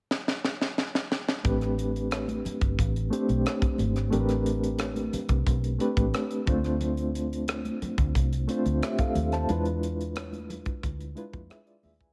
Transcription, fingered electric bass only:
1.45 2.41 A1 medium
2.45 muted fingered electric bass stroke soft
2.62 2.77 G1 medium
2.79 3.09 A1 medium
3.29 3.44 B1 medium
3.80 4.09 G#1 medium
4.13 5.09 A1 medium
5.13 muted fingered electric bass stroke soft
5.30 5.45 C2 medium
5.47 5.77 B1 medium
5.97 6.12 A1 medium
6.48 7.68 D2 medium
7.82 muted fingered electric bass stroke soft
7.98 8.13 D2 medium
8.15 8.45 C2 medium
8.66 8.81 D2 medium
9.16 9.46 D#2 medium
9.50 10.63 E2 medium
10.84 11.14 D2 medium
11.34 11.49 F2 medium
11.84 12.13 D#2 medium

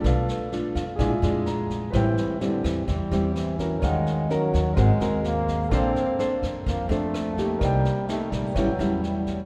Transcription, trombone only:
1.93 2.42 E3 medium
2.40 2.66 D3 medium
2.64 2.89 E3 medium
2.88 3.37 G3 medium
3.35 3.81 E3 medium
3.82 4.32 G#3 loud
4.30 4.78 F#3 loud
4.77 5.24 G#3 loud
5.24 5.73 A#3 loud
5.71 6.39 C4 loud
6.65 6.90 A#3 loud
6.89 7.61 A3 loud
7.60 8.07 G3 medium
8.08 8.33 A3 loud
8.31 8.55 G3 medium
8.56 9.05 F#3 medium
9.03 9.45 G3 medium

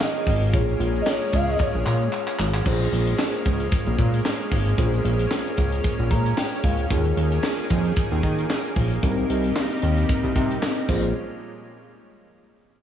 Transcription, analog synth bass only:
0.27 0.55 G#1 medium
0.54 0.76 A#1 loud
0.80 1.02 A#1 loud
1.33 1.55 C#2 medium
1.75 1.84 A#1 loud
1.86 2.08 A#2 medium
2.40 2.62 G#1 loud
2.66 2.88 A#1 loud
2.92 3.15 A#1 loud
3.46 3.68 C#2 medium
3.87 3.97 A#1 loud
3.99 4.21 A#2 loud
4.52 4.74 G#1 loud
4.78 5.00 A#1 loud
5.05 5.27 A#1 loud
5.58 5.80 C#2 loud
5.99 6.12 A#1 loud
6.11 6.33 A#2 loud
6.64 6.86 C#2 loud
6.91 7.13 D#2 loud
7.17 7.39 D#2 medium
7.70 7.92 F2 loud
8.12 8.21 D#2 loud
8.23 8.45 D#3 loud
8.76 8.99 A#1 medium
9.03 9.25 C2 loud
9.30 9.52 C2 medium
9.83 10.05 D#2 medium
10.24 10.34 C2 loud
10.36 10.58 C3 loud
10.89 11.13 A#1 loud

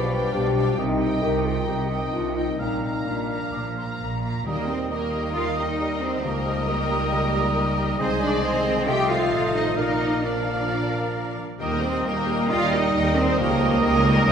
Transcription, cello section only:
0.00 0.28 B2 medium
0.34 0.73 B2 medium
0.78 1.17 C3 medium
1.22 1.61 C3 medium
1.67 2.07 C3 medium
2.13 2.54 C3 medium
2.60 3.01 A#2 medium
3.07 3.48 A#2 medium
3.54 3.95 A#2 soft
4.00 4.42 A#2 medium
4.46 4.67 A#3 medium
4.69 4.91 C4 medium
4.91 5.35 A#3 medium
5.35 5.43 F4 medium
5.58 6.01 D#4 medium
6.02 6.24 C4 medium
6.24 8.00 A#3 medium
7.99 8.07 C4 medium
8.21 8.43 D4 medium
8.43 8.86 C4 medium
8.87 9.09 G4 medium
9.09 9.54 F4 medium
9.55 9.76 D#4 medium
9.77 10.23 D#4 medium
10.24 11.37 D4 medium
11.60 11.81 A#3 medium
11.83 12.06 C4 medium
12.05 12.50 A#3 medium
12.50 12.72 F4 medium
12.72 13.16 D#4 medium
13.17 13.39 C4 medium
13.38 14.31 A#3 medium

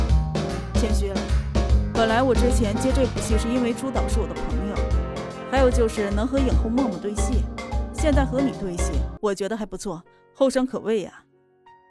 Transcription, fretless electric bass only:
0.10 0.44 D#2 loud
0.50 0.90 A#1 medium
0.90 1.24 C2 medium
1.29 1.64 C#2 medium
1.70 2.04 G#1 loud
2.10 2.32 G1 medium
2.35 2.47 A#1 medium
2.50 2.84 G#1 medium
2.90 3.24 G1 loud

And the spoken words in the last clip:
谦虚了，本来我之前接这部戏是因为朱导是我的朋友，还有就是能和影后默默对戏，现在和你对戏，我觉得还不错，后生可畏呀。